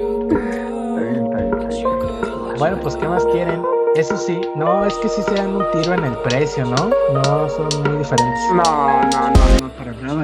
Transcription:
Already playing: A#3 G#4 A#4 C#5
0.05 F5
0.21 closed hi-hat
0.35 cross-stick
0.68 closed hi-hat
1.15 closed hi-hat
1.52 cross-stick
1.61 closed hi-hat
1.85 F4 A#4 C5
2.05 A#4 G5, closed hi-hat
2.23 D#5, cross-stick
2.55 closed hi-hat
3.02 cross-stick, closed hi-hat
3.17 A#4
3.26 A#4
3.49 cross-stick, closed hi-hat
3.64 C5
3.73 A#4
3.87 A#4
3.96 closed hi-hat
4.10 cross-stick
4.43 closed hi-hat
4.66 D#5
4.90 closed hi-hat
5.28 cross-stick
5.37 closed hi-hat
5.60 G#4 D#5
5.73 C#5
5.81 F#5, closed hi-hat
5.98 cross-stick
6.30 closed hi-hat
6.77 cross-stick, closed hi-hat
6.92 C#5
7.01 C#5
7.15 D#5
7.24 A#3 D#5, cross-stick, closed hi-hat
7.60 F5
7.71 closed hi-hat
7.85 cross-stick
8.18 A#5, closed hi-hat
8.32 A#5
8.65 closed hi-hat
8.88 G#5
9.03 cross-stick
9.12 closed hi-hat
9.35 F1 G#3 F4 G4 A#4 C5 D#5, kick, closed hi-hat, crash, downlifter, cabasa
9.50 cabasa

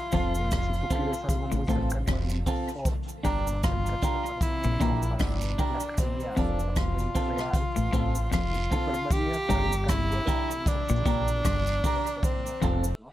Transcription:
Already playing: F4
0.12 F1 F2 C4 F4 A4, kick, closed hi-hat, cabasa
0.35 cabasa
0.51 kick, cross-stick, closed hi-hat, cabasa
0.73 closed hi-hat, cabasa
0.90 C4 F4 A4, kick, closed hi-hat, cabasa
1.13 closed hi-hat, cabasa
1.29 kick, closed hi-hat, cabasa
1.52 A1 A2, closed hi-hat, cabasa
1.68 A1 A2 C4 F4 A4, kick, open hi-hat, cabasa
1.90 muted clean electric guitar stroke, cabasa
2.07 F1 F2, kick, cross-stick, closed hi-hat, cabasa, long guiro
2.29 closed hi-hat, cabasa
2.46 C4 F4 A4, kick, open hi-hat, cabasa
2.69 cabasa
2.85 kick, closed hi-hat, cabasa
3.07 closed hi-hat, cabasa
3.23 G1 G2 D4 G4 A#4, kick, closed hi-hat, cabasa
3.47 cabasa
3.63 F4, kick, cross-stick, closed hi-hat, cabasa
3.86 closed hi-hat, cabasa
4.01 D4 G4 A#4, kick, closed hi-hat, cabasa
4.26 cabasa
4.41 E4, kick, closed hi-hat, cabasa
4.63 A#1 A#2, closed hi-hat, cabasa
4.80 A#1 A#2 D4 G4 A#4, kick, closed hi-hat, cabasa
5.02 muted clean electric guitar stroke, cabasa
5.15 E4
5.19 G1 G2 D4, kick, cross-stick, closed hi-hat, cabasa, long guiro
5.41 closed hi-hat, cabasa
5.58 D4 G4 A#4, kick, open hi-hat, cabasa
5.80 cabasa
5.97 C4, kick, closed hi-hat, cabasa
6.20 closed hi-hat, cabasa
6.37 F1 F2 C4 D4 F4 A4, kick, closed hi-hat, cabasa
6.59 closed hi-hat, cabasa
6.76 F4, kick, cross-stick, closed hi-hat, cabasa
6.99 closed hi-hat, cabasa
7.15 C4 F4 A4, kick, closed hi-hat, cabasa
7.38 cross-stick, closed hi-hat, cabasa
7.54 kick, closed hi-hat, cabasa
7.76 A1 A2, closed hi-hat, cabasa
7.93 A1 A2 C4 F4 A4, kick, closed hi-hat, cabasa
8.15 cabasa
8.31 F1 F2 F4, kick, cross-stick, closed hi-hat, cabasa, long guiro
8.54 closed hi-hat, cabasa
8.71 C4 F4 A4, kick, open hi-hat, cabasa
8.94 cabasa
9.10 G4, kick, closed hi-hat, cabasa
9.33 closed hi-hat, cabasa
9.49 G1 G2 D4 G4 A#4, kick, closed hi-hat, cabasa
9.72 cabasa
9.88 E4, kick, cross-stick, closed hi-hat, cabasa
10.12 closed hi-hat, cabasa
10.27 D4 G4 A#4, kick, closed hi-hat, cabasa
10.51 cabasa
10.66 D4, kick, closed hi-hat, cabasa
10.89 A#1 A#2, closed hi-hat, cabasa
11.05 A#1 A#2 D4 G4 A#4, kick, closed hi-hat, cabasa
11.28 cabasa
11.44 G1 G2, kick, cross-stick, closed hi-hat, cabasa, long guiro
11.66 closed hi-hat, cabasa
11.84 D4 G4 A#4, kick, open hi-hat, cabasa
12.07 closed hi-hat, cabasa
12.23 C4, kick, closed hi-hat, cabasa
12.45 closed hi-hat, cabasa
12.62 F1 F2 C4 F4 A4, kick, closed hi-hat, cabasa
12.84 closed hi-hat, cabasa

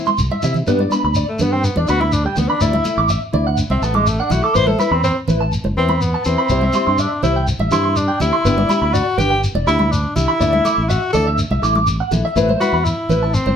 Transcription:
Already playing: C4 E4
0.06 C6, high conga, shekere
0.18 C2, high conga, shekere
0.31 E5, high conga
0.42 C3 C4 E4 E5, low conga, shekere
0.54 low conga, shekere
0.67 G2 G3 B3 D4 B4, shekere
0.79 D5, high conga
0.90 B3 D4 B5, high conga, shekere
1.04 D2 B5
1.14 D5, shekere
1.28 A3
1.38 G2 B3 D4 B4, low conga, shekere
1.53 C4 G5
1.64 B3, shekere
1.76 E2 D4 D5, high conga
1.87 D2 B3 D4 F#4 B5, shekere
2.01 E4 B5, high conga
2.12 D4, shekere
2.26 G3 G5
2.36 D2 B3 D4, low conga, shekere
2.49 D4 B5
2.61 D2 F#3 A3 E4 D5, shekere
2.73 E5, high conga
2.84 A3 E4, high conga, shekere
2.98 A1 D6
3.09 E5, shekere
3.33 D2 E4 D5, low conga
3.47 F#5
3.57 shekere
3.70 C2 C4 E5, high conga
3.82 A1 A3 B3 A5, shekere
3.94 G#3 D6, high conga
4.07 A3, shekere
4.20 D4 F#5
4.30 B1 A3 E4 F#4, low conga, shekere
4.43 A4 D6
4.55 A1 C4 E4 B4 C5, shekere
4.67 A4 C5, high conga
4.79 E4 B4 B5, high conga, shekere
4.91 E2 C4 B5
5.04 C4 C5, shekere
5.28 A1 E4 B4, low conga, shekere
5.41 A5
5.53 shekere
5.64 F#1, muted clean electric guitar stroke, high conga
5.77 E2 C4 E4 B4
5.89 B5, high conga
6.01 B3, shekere
6.14 A5
6.25 E2 C4 E4 B4, shekere
6.38 B5
6.49 C2 G3 C4 E4 G4 C5, shekere
6.61 E5, high conga
6.73 C4 E4 G4 C6, high conga, shekere
6.87 G2 C6
6.98 D4 E5, shekere
7.23 C2 C4 E4 G4 C5, low conga, shekere
7.36 G5
7.47 shekere
7.59 A1 E5, high conga
7.71 G2 C4 E4 G4 C6, low conga, shekere
7.84 C6
7.96 D4, shekere
8.08 G5
8.20 D2 C4 E4 G4, low conga, shekere
8.33 C6
8.45 G1 B3 D4 G4 B4, shekere
8.58 D5, high conga
8.69 D4 G4 B5, high conga, shekere
8.82 D2 B5
8.94 F#4 D5, shekere
9.18 G1 D4 G4 B4, low conga, shekere
9.30 G5
9.44 shekere
9.55 E1 D5, high conga
9.67 D2 D4 E4 G4 B5, shekere
9.79 B5, high conga
9.92 D4, shekere
10.16 C2 D4 E4 G4, low conga, shekere
10.28 B5
10.40 D2 A3 E4 A4 D5, muted steel-string acoustic guitar stroke, shekere
10.53 E5, high conga
10.65 A3 E4 A4 D6, high conga, shekere
10.78 A1
10.89 F#4 E5, shekere
11.13 D2 A3 E4 A4 D5, low conga, shekere
11.27 E5
11.38 shekere
11.51 C2 E5, high conga
11.62 A1 A3 E4 A4 D6, shekere
11.75 D6, high conga
11.87 shekere
12.00 F#5
12.11 A#1 A3 E4 A4, low conga, shekere
12.25 E5
12.35 A1 A3 C4 E4 B4, shekere
12.49 C5, high conga
12.60 C4 E4 F#4 B4 B5, high conga, shekere
12.73 E2 B5
12.85 E4, shekere
13.09 A1 C4 E4 B4, low conga, shekere
13.23 A5
13.34 C4, shekere
13.46 F#1 C5, high conga

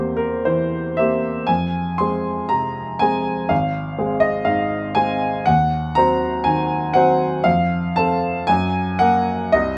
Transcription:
Already playing: E2 A#3 C4 G4 C5
0.17 A#4
0.45 E3 C5
0.97 A#3 C4 G4 E5
1.47 F2 G#5
1.98 G#3 C4 G#4 C6
2.49 C3 A#5
2.99 G#3 C4 G#4 G#5
3.49 G#1 F5
3.98 G#3 C4 G#4
4.20 D#5
4.45 G#2 F5
4.95 G#3 C4 G#4 G#5
5.46 D#2 F#5
5.95 F#3 C4 C5 A#5
6.44 D#3 G#5
6.94 F#3 C4 C5 F#5
7.44 F2 F5
7.96 C4 A4 A5
8.47 F#2 G#5
8.99 A#3 A#4 F#5
9.52 C2 D#5

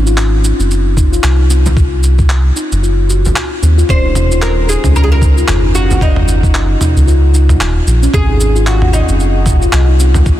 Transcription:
Already playing: G#1
0.06 F4, shaker
0.17 clap, shaker
0.44 D#4, shaker
0.59 F#1 C4, shaker
0.71 shaker
0.97 D#4, kick, shaker
1.12 F4, shaker
1.23 C2, clap, shaker
1.39 D#4
1.50 C4, shaker
1.66 frame drum, shaker
1.77 kick, shaker
2.03 shaker
2.19 kick, shaker
2.29 clap, shaker
2.56 D#4, shaker
2.72 F#1, shaker
2.83 F4, shaker
3.10 F#4, shaker
3.25 frame drum, shaker
3.36 clap, shaker
3.62 D#2 C4, shaker
3.78 F4, shaker
3.89 D#1 C#4 C5, kick, shaker
4.04 D#4
4.15 mid tom, shaker
4.31 F4, shaker
4.42 A#4, clap, shaker
4.68 D#4 G#4, shaker
4.84 C#2 C#4, mid tom, shaker
4.96 A#4, shaker
5.04 G#4
5.12 A#4
5.22 D#4, kick, shaker
5.37 F4, shaker
5.48 F#1, clap, mid tom, shaker
5.64 D#4
5.75 C#4 F#4, shaker
5.90 frame drum, shaker
6.01 D#4, kick, shaker
6.16 mid tom
6.28 shaker
6.43 kick, shaker
6.54 clap, shaker
6.81 D#4, mid tom, shaker
6.96 C#2, shaker
7.07 F4, shaker
7.34 D#4, shaker
7.49 mid tom, frame drum, shaker
7.60 D#1, clap, shaker
7.87 A#1, shaker
8.03 C#4, shaker
8.14 G#1 G#4, kick, mid tom, shaker
8.29 D#4
8.40 shaker
8.56 F4, shaker
8.67 F#4, clap, shaker
8.82 mid tom
8.93 D#4, shaker
9.08 F#1 C4, shaker
9.20 shaker
9.46 D#4, kick, mid tom, shaker
9.61 F4, shaker
9.73 C2, clap, shaker
9.88 D#4
9.99 C4, shaker
10.14 mid tom, frame drum, shaker
10.26 kick, shaker

